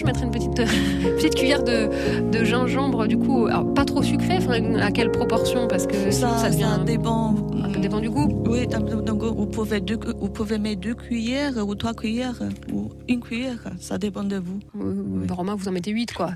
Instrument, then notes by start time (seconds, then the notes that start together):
grand piano
0.05 C#2
0.39 F3
0.72 C#4
1.04 G#4 A#4
1.38 F4 C5
1.72 C#4 C#5
2.05 A#1 G#4
2.38 F3
2.70 C#4
3.03 A#3
3.35 F4
3.67 C#4
3.99 A#1
4.31 F#3
4.65 C#4
4.99 G#4 A#4
5.34 F#4 C5
5.70 C#4 C#5
6.07 C2 G#4
6.48 D#3
6.88 D#4
7.30 G#3
7.76 D#4
8.18 C#2
8.24 G#2 G#3
8.36 F3
8.45 G#3
8.54 F4
8.63 G#4
8.71 C#5